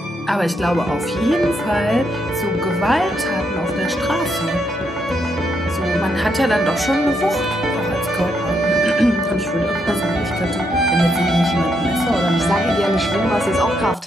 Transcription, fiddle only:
0.00 0.30 D6 loud
0.60 0.74 B4 medium
0.76 0.90 B4 medium
0.88 1.07 A4 medium
1.05 1.18 B4 medium
1.17 1.34 C#5 medium
1.33 1.47 D5 medium
1.45 1.72 B4 medium
1.73 1.80 A4 loud
1.89 2.00 C#5 medium
2.02 2.30 B4 medium
2.29 2.56 A4 loud
2.56 2.86 A4 medium
2.84 3.00 B4 loud
3.01 3.14 C#5 medium
3.13 3.41 D5 medium
3.40 3.62 B4 medium
3.64 3.71 C#5 medium
3.69 3.93 D5 loud
3.92 3.98 B4 medium
3.96 4.21 C#5 loud
4.19 4.27 D5 medium
4.25 4.49 E5 loud
4.47 4.56 D5 medium
4.54 4.68 C#5 loud
4.69 4.74 B4 medium
4.82 5.12 C#5 medium
5.11 5.38 B4 loud
5.39 5.69 A4 medium
5.67 5.82 C#5 medium
5.83 5.96 D5 medium
5.95 6.22 B4 medium
6.23 6.40 A4 loud
6.38 6.51 C#5 medium
6.50 6.67 D5 medium
6.66 6.77 E5 loud
6.77 6.94 F#5 loud
6.93 7.04 D5 medium
7.05 7.22 D5 loud
7.21 7.35 F#5 medium
7.33 7.64 B4 loud
7.62 7.75 A4 loud
7.74 7.80 C#5 medium
7.78 7.91 B4 loud
7.91 8.06 C#5 loud
8.07 8.21 D5 loud
8.19 8.29 B4 medium
8.28 8.50 C#5 medium
8.48 9.32 D5 loud
9.46 9.62 C#5 medium
9.60 9.89 D5 loud
9.87 10.17 E5 loud
10.16 10.31 F#5 loud
10.32 10.43 F#5 medium
10.44 10.61 E5 medium
10.59 10.71 F#5 medium
10.72 11.01 G5 loud
10.99 11.15 E5 loud
11.16 11.29 F#5 loud
11.28 11.43 E5 loud
11.44 11.55 E5 medium
11.56 11.73 C#5 medium
11.72 11.86 E5 loud
11.85 12.13 F#5 loud
12.13 12.43 E5 loud
12.41 12.58 D5 loud
12.57 12.71 F#5 loud
12.70 12.86 E5 loud
12.84 12.99 D5 medium
12.98 13.15 E5 loud
13.13 13.24 C#5 medium
13.22 13.26 A4 medium
13.22 13.42 B4 loud
13.41 13.51 C#5 loud
13.52 13.67 C#5 loud
13.69 13.80 B4 medium
13.81 13.94 A4 medium

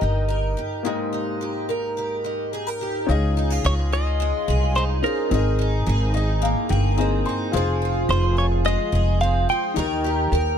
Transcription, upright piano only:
0.00 0.81 A#3 medium
0.00 0.81 D#4 medium
0.00 0.82 G4 medium
0.00 0.82 D#5 medium
0.83 3.03 A#3 medium
0.83 3.04 D#4 medium
0.83 3.04 G4 medium
0.83 3.05 D#5 medium
3.06 4.98 C#4 medium
3.06 4.99 D#4 medium
3.06 4.99 F4 medium
3.06 5.00 G#4 medium
3.06 5.00 D#5 medium
5.02 5.31 C#4 medium
5.02 5.29 D#4 soft
5.02 5.31 F4 soft
5.02 5.30 G#4 soft
5.02 5.31 C5 medium
5.30 6.94 C4 medium
5.30 6.94 D#4 medium
5.30 6.95 G#4 medium
5.30 6.95 A#4 medium
5.34 6.13 D#5 medium
6.14 6.40 D#5 medium
6.43 6.68 F5 medium
6.70 6.96 G5 medium
6.97 7.53 C4 medium
6.97 7.53 D#4 soft
6.97 7.52 G#4 medium
6.97 7.54 A#4 medium
6.97 7.54 D#5 medium
6.97 7.24 G#5 medium
7.26 7.52 C6 medium
7.51 9.71 F4 medium
7.51 9.72 G#4 medium
7.55 9.73 C5 medium
9.74 10.58 D#4 medium
9.74 10.58 G4 medium
9.74 10.58 A#4 medium

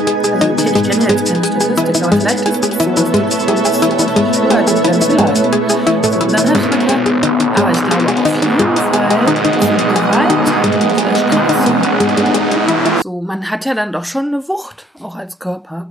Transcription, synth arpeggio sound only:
0.07 0.18 G#4 medium
0.24 0.35 G#4 medium
0.41 0.52 D#4 loud
0.58 0.65 D#4 medium
0.75 0.86 G#3 loud
1.09 1.20 G#3 loud
1.43 1.54 G#4 medium
1.61 1.71 G#4 medium
1.77 1.88 E4 loud
1.95 2.01 E4 medium
2.12 2.22 G#3 loud
2.46 2.57 G#4 medium
2.63 2.74 G#4 medium
2.80 2.91 E4 loud
2.97 3.03 E4 medium
3.14 3.25 G#3 loud
3.48 3.59 G#4 medium
3.65 3.76 G#4 medium
3.82 3.93 E4 loud
3.99 4.06 E4 medium
4.16 4.27 G#3 medium
4.50 4.61 G#4 medium
4.67 4.78 G#4 medium
4.84 4.95 E4 loud
5.01 5.08 E4 medium
5.19 5.29 G#3 loud
5.53 5.63 G#4 medium
5.70 5.80 G#4 medium
5.87 5.97 E4 loud
6.04 6.15 A3 loud
6.21 6.37 E4 medium
6.38 6.49 E4 medium
6.55 6.66 G#3 loud
6.89 7.00 G#4 medium
7.06 7.17 G#4 medium
7.23 7.34 D#4 loud
7.40 7.47 D#4 medium
7.57 7.68 G#3 loud
7.91 8.02 G#4 medium
8.08 8.19 G#4 medium
8.25 8.36 D#4 loud
8.42 8.49 D#4 medium
8.59 8.70 G#3 loud
8.93 9.04 G#4 medium
9.11 9.21 G#4 medium
9.28 9.38 D#4 loud
9.45 9.51 D#4 medium
9.62 9.72 G#3 loud
9.96 10.07 G#4 medium
10.13 10.24 G#4 medium
10.30 10.41 D#4 loud
10.47 10.53 D#4 medium
10.64 10.75 G#3 loud
10.98 11.09 G#4 medium
11.15 11.26 G#4 medium
11.32 11.43 D#4 loud
11.49 11.56 D#4 medium
11.66 11.77 B3 medium
12.00 12.11 G#3 loud
12.17 12.34 G#3 medium
12.34 12.45 G#4 medium
12.51 12.62 G#4 medium
12.69 12.79 E4 loud
12.85 12.92 E4 medium

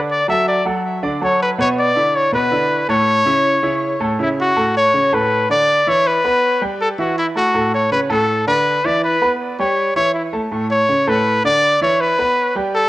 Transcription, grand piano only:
0.00 0.21 D3 medium
0.00 0.21 D4 medium
0.00 0.22 D5 medium
0.28 0.59 F#3 medium
0.28 0.59 F#4 medium
0.28 0.59 A4 medium
0.65 0.96 F#3 medium
0.65 0.96 F#4 medium
0.65 0.96 A4 medium
1.03 1.18 D3 medium
1.03 1.18 D4 medium
1.03 1.18 D5 medium
1.21 1.52 F#3 medium
1.21 1.52 F#4 medium
1.21 1.52 A4 medium
1.58 1.89 B2 medium
1.58 1.89 B3 medium
1.58 1.89 B4 medium
1.95 2.26 D3 medium
1.95 2.26 D4 medium
1.95 2.27 E4 medium
2.32 2.48 B2 medium
2.32 2.48 B3 medium
2.32 2.48 B4 medium
2.51 2.82 D3 medium
2.51 2.82 D4 medium
2.51 2.82 E4 medium
2.89 3.19 A2 medium
2.89 3.19 A3 medium
2.89 3.20 A4 medium
3.26 3.56 C#3 medium
3.26 3.57 C#4 medium
3.26 3.57 E4 medium
3.63 3.93 C#3 medium
3.63 3.94 C#4 medium
3.63 3.94 E4 medium
4.00 4.16 A2 medium
4.00 4.16 A3 medium
4.00 4.16 A4 medium
4.19 4.50 C#3 medium
4.19 4.50 C#4 medium
4.19 4.50 E4 medium
4.56 4.87 A2 medium
4.56 4.87 A3 medium
4.56 4.87 A4 medium
4.93 5.09 C#3 medium
4.93 5.09 C#4 medium
4.93 5.09 C#5 medium
5.12 5.43 A2 medium
5.12 5.43 A3 medium
5.12 5.43 A4 medium
5.49 5.80 D3 medium
5.49 5.80 D4 medium
5.49 5.80 D5 medium
5.87 6.17 E3 medium
5.87 6.17 E4 medium
5.87 6.17 E5 medium
6.24 6.55 B3 medium
6.24 6.55 B4 medium
6.24 6.55 B5 medium
6.61 6.92 G3 medium
6.61 6.92 G4 medium
6.61 6.92 G5 medium
6.98 7.29 E3 medium
6.98 7.29 E4 medium
6.98 7.29 E5 medium
7.35 7.51 A3 medium
7.35 7.51 A4 medium
7.35 7.51 A5 medium
7.54 7.84 A2 medium
7.54 7.85 A3 medium
7.54 7.85 A4 medium
7.91 8.07 C#3 medium
7.91 8.07 C#4 medium
7.91 8.07 C#5 medium
8.09 8.40 A2 medium
8.09 8.40 A3 medium
8.09 8.40 A4 loud
8.47 8.77 D3 medium
8.47 8.78 D4 medium
8.47 8.78 D5 medium
8.84 9.15 E3 medium
8.84 9.15 E4 medium
8.84 9.15 E5 medium
9.21 9.52 B3 medium
9.21 9.52 B4 medium
9.21 9.52 B5 medium
9.59 9.89 G3 medium
9.59 9.89 G4 medium
9.59 9.90 G5 medium
9.96 10.26 E3 medium
9.96 10.26 E4 medium
9.96 10.26 E5 medium
10.33 10.48 A3 medium
10.33 10.48 A4 medium
10.33 10.48 A5 medium
10.51 10.82 A2 medium
10.51 10.82 A3 medium
10.51 10.82 A4 medium
10.89 11.04 C#3 medium
10.89 11.04 C#4 medium
10.89 11.04 C#5 medium
11.07 11.37 A2 medium
11.07 11.38 A3 medium
11.07 11.38 A4 medium
11.44 11.75 D3 medium
11.44 11.75 D4 medium
11.44 11.75 D5 medium
11.82 12.12 E3 medium
11.82 12.12 E4 medium
11.82 12.12 E5 medium
12.19 12.49 B3 medium
12.19 12.49 B4 medium
12.19 12.49 B5 medium
12.56 12.86 G3 medium
12.56 12.86 G4 medium
12.56 12.86 G5 medium

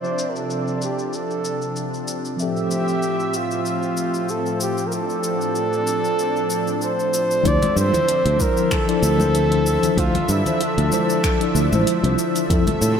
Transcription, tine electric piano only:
0.00 2.34 F3 medium
0.00 2.35 D4 medium
0.00 2.37 E4 medium
0.00 2.37 C5 medium
2.37 7.40 F3 medium
2.37 7.41 C4 medium
2.37 7.42 E5 medium
2.42 7.43 A4 medium
7.43 7.60 F3 loud
7.43 7.60 D4 medium
7.43 7.61 E4 medium
7.43 7.61 C5 loud
7.92 8.06 F3 medium
7.92 8.06 D4 medium
7.92 8.07 E4 medium
7.92 8.07 C5 medium
8.36 8.83 F3 medium
8.36 8.83 D4 medium
8.36 8.84 E4 medium
8.36 8.84 C5 loud
8.86 9.15 F3 medium
8.86 9.15 D4 medium
8.86 9.16 E4 medium
8.86 9.16 D5 loud
9.18 9.47 F3 medium
9.18 9.47 D4 medium
9.18 9.47 E4 medium
9.18 9.48 C5 loud
9.49 9.93 F3 medium
9.49 9.93 D4 medium
9.49 9.94 E4 medium
9.49 9.94 C5 loud
9.95 10.12 F3 loud
9.95 10.13 D4 loud
9.95 10.13 E4 medium
9.95 10.14 C5 loud
10.45 10.59 F3 medium
10.45 10.59 D4 medium
10.45 10.59 E4 medium
10.45 10.60 C5 medium
10.91 11.36 F3 medium
10.91 11.37 D4 medium
10.91 11.37 E4 medium
10.91 11.38 C5 loud
11.40 11.68 F3 medium
11.40 11.69 D4 medium
11.40 11.69 E4 medium
11.40 11.69 D5 medium
11.72 12.00 F3 medium
11.72 12.00 D4 medium
11.72 12.01 E4 medium
11.72 12.01 C5 loud
12.03 12.46 F3 loud
12.03 12.47 D4 medium
12.03 12.47 E4 medium
12.03 12.48 C5 loud
12.49 12.66 F3 loud
12.49 12.66 C4 medium
12.49 12.66 E4 medium
12.49 12.67 A4 loud

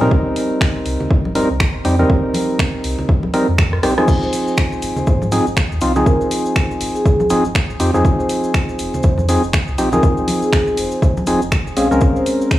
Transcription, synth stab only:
0.01 1.33 G3 medium
0.01 1.33 C4 medium
0.01 1.33 D#4 medium
0.01 1.33 A#4 medium
1.35 1.49 G3 medium
1.35 1.49 C4 medium
1.35 1.49 D#4 medium
1.35 1.49 A#4 loud
1.85 1.96 G3 medium
1.85 1.96 C4 medium
1.85 1.96 D#4 medium
1.85 1.96 G4 medium
1.99 3.31 G3 medium
1.99 3.31 C4 medium
1.99 3.31 D#4 medium
1.99 3.31 A#4 medium
3.34 3.47 G3 medium
3.34 3.47 C4 medium
3.34 3.47 D#4 medium
3.34 3.47 A#4 loud
3.83 3.94 G3 medium
3.83 3.94 C4 medium
3.83 3.94 D#4 medium
3.83 3.94 G4 medium
3.98 5.30 F3 medium
3.98 5.30 C4 medium
3.98 5.30 D#4 medium
3.98 5.30 G#4 medium
5.32 5.46 F3 medium
5.32 5.46 C4 medium
5.32 5.46 D#4 medium
5.32 5.46 G#4 loud
5.81 5.93 F3 medium
5.81 5.93 C4 medium
5.81 5.93 D#4 medium
5.81 5.93 F4 medium
5.96 7.28 F3 medium
5.96 7.28 C4 medium
5.96 7.28 D#4 medium
5.96 7.28 G#4 medium
7.30 7.44 F3 medium
7.30 7.44 C4 medium
7.30 7.44 D#4 medium
7.30 7.44 G#4 loud
7.80 7.91 F3 medium
7.80 7.91 C4 medium
7.80 7.91 D#4 medium
7.80 7.91 G4 medium
7.94 9.26 F3 medium
7.94 9.26 C4 medium
7.94 9.26 D#4 medium
7.94 9.26 G#4 medium
9.29 9.42 F3 medium
9.29 9.42 C4 medium
9.29 9.42 D#4 medium
9.29 9.42 G#4 loud
9.78 9.89 F3 medium
9.78 9.89 C4 medium
9.78 9.89 D#4 medium
9.78 9.89 G4 medium
9.93 11.25 F3 medium
9.93 11.25 C4 medium
9.93 11.25 D#4 medium
9.93 11.25 G#4 medium
11.27 11.41 F3 medium
11.27 11.41 C4 medium
11.27 11.41 D#4 medium
11.27 11.41 G#4 loud
11.77 11.88 G#3 medium
11.77 11.88 C4 medium
11.77 11.88 C#4 medium
11.77 11.88 G#4 medium
11.91 12.58 G#3 medium
11.91 12.58 C4 medium
11.91 12.58 C#4 medium
11.91 12.58 A#4 medium

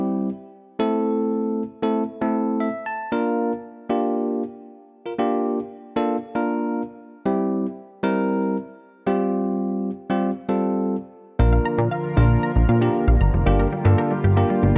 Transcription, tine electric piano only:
0.00 0.29 G3 medium
0.00 0.29 C4 medium
0.00 0.29 E4 medium
0.00 0.29 G4 medium
0.79 1.62 A3 medium
0.79 1.62 C4 medium
0.79 1.62 E4 medium
0.79 1.62 A4 medium
1.83 2.02 A3 medium
1.83 2.03 C4 medium
1.83 2.03 E4 medium
1.83 2.03 A4 medium
2.21 2.68 A3 medium
2.21 2.68 C4 medium
2.21 2.68 E4 medium
2.21 2.68 A4 medium
2.60 2.84 E5 medium
2.86 3.10 A5 medium
3.12 3.52 A#3 medium
3.12 3.52 D4 medium
3.12 3.52 F4 medium
3.12 3.52 A#4 medium
3.89 4.42 A#3 medium
3.89 4.42 D4 medium
3.89 4.42 F4 medium
3.89 4.43 G4 medium
5.06 5.12 F4 medium
5.06 5.13 A#4 medium
5.19 5.58 A#3 medium
5.19 5.58 D4 medium
5.19 5.58 F4 medium
5.19 5.59 G4 medium
5.96 6.16 A#3 medium
5.96 6.16 D4 medium
5.96 6.16 F4 medium
5.96 6.16 A4 medium
6.35 6.81 A#3 medium
6.35 6.81 D4 medium
6.35 6.81 F4 medium
6.35 6.82 A#4 medium
7.26 7.65 G3 medium
7.26 7.65 C4 medium
7.26 7.65 E4 medium
7.26 7.66 G4 medium
8.03 8.56 G3 medium
8.03 8.56 C4 medium
8.03 8.56 E4 medium
8.03 8.56 A#4 medium
9.07 9.89 G3 medium
9.07 9.90 C4 medium
9.07 9.90 F4 medium
9.07 9.90 G4 medium
10.10 10.30 G3 medium
10.10 10.30 C4 medium
10.10 10.30 F4 medium
10.10 10.30 G4 medium
10.49 10.95 G3 medium
10.49 10.95 C4 medium
10.49 10.95 F4 medium
10.49 10.95 A4 medium
11.39 11.79 A#3 medium
11.39 11.79 D4 medium
11.39 11.79 F4 medium
11.39 11.79 A#4 medium
12.17 12.50 A#3 medium
12.17 12.50 D4 medium
12.17 12.50 F4 medium
12.17 12.50 A#4 medium
12.81 13.15 A#3 medium
12.81 13.15 D4 medium
12.81 13.15 F4 medium
12.81 13.15 G4 medium
13.46 13.66 A#3 medium
13.46 13.66 D4 medium
13.46 13.66 F4 medium
13.46 13.66 G4 medium
13.85 14.11 A#3 medium
13.85 14.11 D4 medium
13.85 14.12 F4 medium
13.85 14.12 A4 medium
14.37 14.78 A#3 medium
14.37 14.78 D4 medium
14.37 14.78 F4 medium
14.37 14.78 G4 medium

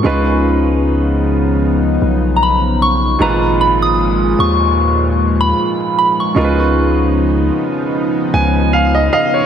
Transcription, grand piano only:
0.03 3.16 C#3 medium
0.03 3.16 G#3 medium
0.03 3.16 D#4 medium
0.03 3.17 F4 medium
0.03 3.17 B4 medium
3.19 6.31 G#2 medium
3.19 6.32 A#2 medium
3.19 6.32 G#3 medium
3.19 6.33 F4 medium
3.19 6.33 B4 medium
6.34 9.45 C#3 medium
6.34 9.45 G#3 medium
6.34 9.45 D#4 medium
6.34 9.45 F4 medium
6.34 6.44 A#4 medium
6.44 9.45 B4 medium
8.34 8.70 G#5 medium
8.73 9.10 F5 medium
8.95 9.11 D#5 medium
9.13 9.45 D#5 medium
9.13 9.33 F5 medium
9.34 9.45 C#5 medium

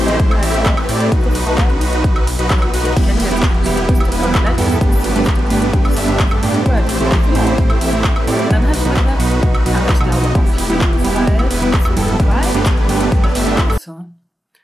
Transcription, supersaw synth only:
0.00 0.40 A3 loud
0.00 0.40 C4 medium
0.00 0.40 E4 medium
0.00 0.40 G4 medium
0.00 0.40 C5 loud
0.43 0.75 A3 loud
0.43 0.75 C4 medium
0.43 0.75 E4 loud
0.43 0.75 G4 medium
0.43 0.75 E5 loud
0.77 0.86 A3 medium
0.77 0.86 C4 medium
0.77 0.86 E4 medium
0.77 0.86 G4 medium
0.77 0.86 B4 loud
0.89 1.09 A3 medium
0.89 1.09 C4 medium
0.89 1.09 E4 medium
0.89 1.09 G4 medium
0.89 1.09 D5 medium
1.12 1.44 D#4 medium
1.12 1.44 F#4 medium
1.12 1.44 B4 medium
1.47 2.25 D#4 loud
1.47 2.25 F#4 medium
1.47 2.25 B4 loud
2.39 2.71 D#4 medium
2.39 2.71 F#4 medium
2.39 2.71 B4 loud
2.74 2.94 D#4 medium
2.74 2.94 F#4 medium
2.74 2.94 B4 loud
2.97 3.28 B3 medium
2.97 3.28 E4 medium
2.97 3.28 G4 medium
3.31 4.10 B3 loud
3.31 4.10 E4 medium
3.31 4.10 G4 loud
4.12 4.44 B3 loud
4.12 4.44 E4 medium
4.12 4.44 B4 loud
4.47 4.55 B3 medium
4.47 4.55 E4 medium
4.47 4.55 F#4 loud
4.58 4.78 B3 medium
4.58 4.78 E4 medium
4.58 4.78 A4 medium
4.81 5.13 A3 medium
4.81 5.13 B3 medium
4.81 5.13 D4 medium
4.81 5.13 G4 medium
4.81 5.13 B4 medium
5.16 5.94 A3 loud
5.16 5.94 B3 medium
5.16 5.94 D4 medium
5.16 5.94 G4 medium
5.16 5.94 B4 loud
5.97 6.28 A3 loud
5.97 6.28 B3 medium
5.97 6.28 D4 medium
5.97 6.28 G4 medium
5.97 6.28 E5 loud
6.31 6.40 A3 medium
6.31 6.40 B3 medium
6.31 6.40 D4 medium
6.31 6.40 G4 medium
6.31 6.40 A4 loud
6.43 6.63 A3 medium
6.43 6.63 B3 medium
6.43 6.63 D4 medium
6.43 6.63 G4 medium
6.43 6.63 D5 medium
6.66 6.98 A3 medium
6.66 6.98 C4 medium
6.66 6.98 E4 medium
6.66 6.98 G4 medium
6.66 6.98 C5 medium
7.00 7.79 A3 loud
7.00 7.79 C4 medium
7.00 7.79 E4 medium
7.00 7.79 G4 medium
7.00 7.79 C5 loud
7.81 8.13 A3 loud
7.81 8.13 C4 medium
7.81 8.13 E4 medium
7.81 8.13 G4 medium
7.81 8.13 E5 loud
8.16 8.25 A3 medium
8.16 8.25 C4 medium
8.16 8.25 E4 medium
8.16 8.25 G4 medium
8.16 8.25 B4 loud
8.27 8.48 A3 medium
8.27 8.48 C4 medium
8.27 8.48 E4 medium
8.27 8.48 G4 medium
8.27 8.48 D5 medium
8.85 9.64 D#4 loud
8.85 9.64 F#4 medium
8.85 9.64 B4 loud
9.66 9.98 D#4 loud
9.66 9.98 F#4 medium
9.66 9.98 B4 loud
10.01 10.09 D#4 medium
10.01 10.09 F#4 medium
10.01 10.09 A4 loud
10.12 10.32 D#4 medium
10.12 10.32 F#4 medium
10.12 10.32 D#5 medium
10.35 10.67 B3 medium
10.35 10.67 E4 medium
10.35 10.67 G4 medium
10.70 11.48 B3 loud
10.70 11.48 E4 medium
10.70 11.48 G4 loud
11.50 11.82 B3 loud
11.50 11.82 E4 loud
11.50 11.82 B4 loud
11.85 11.94 B3 medium
11.85 11.94 E4 medium
11.85 11.94 F#4 loud
11.96 12.17 B3 medium
11.96 12.17 E4 medium
11.96 12.17 A4 medium
12.20 12.51 A3 medium
12.20 12.51 B3 medium
12.20 12.51 D4 medium
12.20 12.51 G4 medium
12.20 12.51 B4 medium
12.54 13.33 A3 loud
12.54 13.33 B3 medium
12.54 13.33 D4 medium
12.54 13.33 G4 medium
12.54 13.33 B4 loud
13.35 13.67 A3 loud
13.35 13.67 B3 medium
13.35 13.67 D4 loud
13.35 13.67 G4 medium
13.35 13.67 E5 loud
13.70 13.78 A3 medium
13.70 13.78 B3 medium
13.70 13.78 D4 medium
13.70 13.78 G4 medium
13.70 13.78 A4 loud

